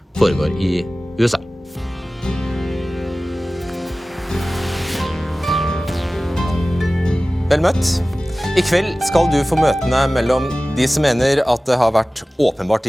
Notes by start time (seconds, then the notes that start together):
0.15 F1 F3 G3 C4 G4 A4
2.22 C2 F3 G3 C4 G4 A4
4.29 F1 F3 G3 C4 G4 A4
4.98 G3 C4 G4 A4 C5
5.43 D5
5.67 G3 C4 G4 A4
6.12 C4 G4 A4
6.36 C2 F3 G3 C4 G4 A4 C5
6.80 A4
7.05 B1 G3 C4 G4 A4
7.74 A1 G3 C4 G4 A4
8.18 C4 G4 A4
8.38 G#5
8.43 G1 G3 D4 G4 A4 A5
9.01 G5
9.12 B1 G3 D4 G4 A4
9.57 G5
9.81 C2 G3 D4 G4 A4 E5
10.26 D5
10.50 D2 D3 A3 D4 F#4 A4
11.19 D2 A3 D4 F#4 A4